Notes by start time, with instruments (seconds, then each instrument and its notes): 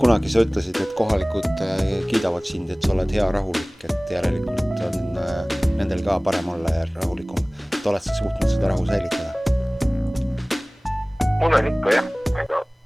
0.03 upright bass C#2, tine electric piano E3 B3 D#4, kick, closed hi-hat
0.40 shaker
0.74 tine electric piano B4, snare, closed hi-hat
0.97 tine electric piano C#5
1.09 upright bass D#2, kick, closed hi-hat, shaker
1.21 tine electric piano D#5
1.43 tine electric piano D#3 E3 B3 E5, kick, closed hi-hat
1.78 upright bass B1, kick, closed hi-hat, shaker
1.92 tine electric piano G#4
2.01 snare
2.14 snare, closed hi-hat
2.49 upright bass D#2, shaker
2.84 upright bass E1, tine electric piano G3 D4 F#4, kick, closed hi-hat
3.20 shaker
3.54 snare, closed hi-hat
3.89 upright bass G1, tine electric piano D5, kick, closed hi-hat, shaker
4.23 upright bass A1, tine electric piano G3 B3 C#4 F#4 B4, kick, closed hi-hat
4.46 upright bass A1, tine electric piano D#5
4.58 upright bass A2, kick, closed hi-hat, shaker
4.71 tine electric piano E5
4.81 snare
4.93 upright bass A1, closed hi-hat
5.16 tine electric piano C#5
5.28 upright bass C#2, shaker
5.51 snare
5.63 upright bass D2, tine electric piano F#3 C#4 E4, kick, closed hi-hat
5.98 shaker
6.32 snare, closed hi-hat
6.68 upright bass E2, kick, closed hi-hat, shaker
7.01 tine electric piano F#3 C#4 E4, kick, closed hi-hat
7.37 upright bass D2, kick, closed hi-hat, shaker
7.59 snare
7.72 snare, closed hi-hat
8.06 upright bass A1, tine electric piano E5, shaker
8.41 upright bass A#1, tine electric piano G#3 C#4 E4 C#5, kick, closed hi-hat
8.66 tine electric piano D#5
8.77 shaker
8.89 tine electric piano E5
9.11 snare, closed hi-hat
9.35 tine electric piano C#5
9.46 upright bass B1, kick, closed hi-hat, shaker
9.81 upright bass A1, tine electric piano G3 B3 C#4, kick, closed hi-hat
10.15 upright bass B1, closed hi-hat, shaker
10.38 snare
10.51 snare, closed hi-hat
10.85 upright bass G1, tine electric piano A5, shaker
11.20 upright bass G#1, tine electric piano F#5, kick, closed hi-hat
11.43 tine electric piano E5
11.54 tine electric piano F#3 B3 D#4, shaker
11.67 tine electric piano D#5
11.91 tine electric piano C#5, snare, closed hi-hat
12.15 tine electric piano B4
12.26 upright bass A1, kick, closed hi-hat, shaker
12.38 tine electric piano C#5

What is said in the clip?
kunagi sa ütlesid, et kohalikud äh, kiidavad sind, et sa oled hea rahulik, et järelikult on äh, nendel ka parem olla ja rahulikum. et oled sa suutnud seda rahu säilitada? mul on ikka jah, ega